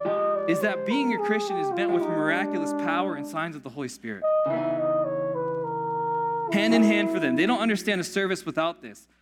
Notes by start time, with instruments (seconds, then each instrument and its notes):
0.05 hollow-body jazz guitar F3 G#3 G4, flugelhorn D#5
0.36 flugelhorn D5
0.62 flugelhorn C5
0.91 flugelhorn A#4
1.19 flugelhorn G#4
1.48 flugelhorn G4
1.72 flugelhorn F4
1.89 hollow-body jazz guitar G#3 G4
2.02 flugelhorn D#4
2.28 flugelhorn D4
4.23 flugelhorn D#5
4.46 hollow-body jazz guitar C#3
4.50 hollow-body jazz guitar E3 B3, flugelhorn E5
4.56 hollow-body jazz guitar D#4
4.79 flugelhorn D#5
5.04 flugelhorn C#5
5.34 flugelhorn B4
5.64 flugelhorn A#4
6.49 flugelhorn E4
6.70 hollow-body jazz guitar F#3 A#3 E4 G#4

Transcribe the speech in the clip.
is that being a Christian is met with miraculous power and signs of the Holy Spirit. Hand in hand for them. They don't understand a service without this.